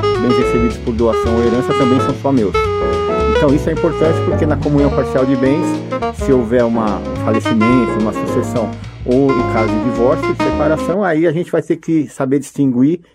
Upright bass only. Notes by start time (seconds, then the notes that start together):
Already playing: G#1
0.12 A#1
0.41 A1
0.69 C#2
0.96 D#2
1.23 E2
1.52 F#2
1.80 G#2
2.07 A2
2.35 E2
2.64 F#2
2.91 E2
3.18 C#2
3.47 B1
3.65 muted upright bass stroke
3.74 A#1
4.03 G#1
4.31 F#1
4.60 C#2
4.88 D#2
5.44 A#2
6.01 D#2
6.57 A#1
6.85 C#2
7.14 G#1
7.69 A#1
8.07 D#2
8.17 C#2
8.27 G#1
8.82 A#1
9.38 G#1
9.83 muted upright bass stroke
9.94 A#1
10.50 D#2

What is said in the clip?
bens recebidos por doação ou herança também são só meus. Então isso é importante porque na comunhão parcial de bens, se houver uma, um falecimento, uma sucessão ou em caso de divórcio, de separação, aí a gente vai ter que saber distinguir